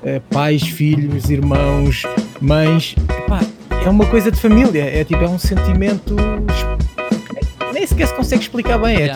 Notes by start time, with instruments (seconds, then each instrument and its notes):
0.31 snare
0.62 high tom
0.93 mid tom
1.11 mid tom
1.24 floor tom
1.42 floor tom
1.55 analog synth bass G#1, clean electric guitar F#4 B4 D#5, kick, crash
1.85 muted clean electric guitar stroke, kick, closed hi-hat
2.04 clean electric guitar F#4 B4 D#5
2.17 muted clean electric guitar stroke, snare, closed hi-hat
2.36 muted clean electric guitar stroke
2.47 kick, closed hi-hat
2.66 clean electric guitar F#4 B4 D#5
2.79 muted clean electric guitar stroke, closed hi-hat
2.97 analog synth bass D#2, kick, snare
3.09 clean electric guitar F#4 B4 D#5, kick, closed hi-hat
3.28 analog synth bass B1, muted clean electric guitar stroke, kick
3.40 muted clean electric guitar stroke, snare, closed hi-hat
3.60 snare
3.71 analog synth bass G#1, clean electric guitar F#4 B4 D#5, closed hi-hat
3.89 analog synth bass G1, muted clean electric guitar stroke, closed hi-hat
4.01 analog synth bass G#1, clean electric guitar F#4 B4 D#5, kick, closed hi-hat
4.32 muted clean electric guitar stroke, kick, closed hi-hat
4.51 analog synth bass B1, clean electric guitar F#4 B4 D#5
4.65 snare, closed hi-hat
4.82 muted clean electric guitar stroke
4.95 analog synth bass B1, kick, closed hi-hat
5.13 analog synth bass B1, clean electric guitar F#4 B4 D#5
5.26 muted clean electric guitar stroke, closed hi-hat
5.44 kick, snare
5.56 analog synth bass D#2, clean electric guitar F#4 B4 D#5, kick, closed hi-hat
5.75 muted clean electric guitar stroke, kick
5.86 muted clean electric guitar stroke, snare, closed hi-hat
6.06 analog synth bass G#1, snare
6.18 analog synth bass F#1, clean electric guitar F#4 B4 D#5, kick, closed hi-hat
6.37 analog synth bass G1, muted clean electric guitar stroke
6.48 analog synth bass G#1, clean electric guitar F#4 B4 D#5, kick, closed hi-hat
6.80 muted clean electric guitar stroke, kick, closed hi-hat
6.98 clean electric guitar F#4 B4 D#5
7.11 snare, closed hi-hat
7.30 muted clean electric guitar stroke
7.42 kick, closed hi-hat
7.61 clean electric guitar F#4 B4 D#5
7.73 muted clean electric guitar stroke, closed hi-hat
7.91 analog synth bass D#2, kick, snare
8.03 clean electric guitar F#4 B4 D#5, kick, closed hi-hat
8.21 analog synth bass B1, muted clean electric guitar stroke, kick
8.33 muted clean electric guitar stroke, snare, closed hi-hat
8.54 snare
8.65 analog synth bass G#1, clean electric guitar F#4 B4 D#5, closed hi-hat
8.84 analog synth bass G1, muted clean electric guitar stroke, closed hi-hat
8.95 clean electric guitar F#4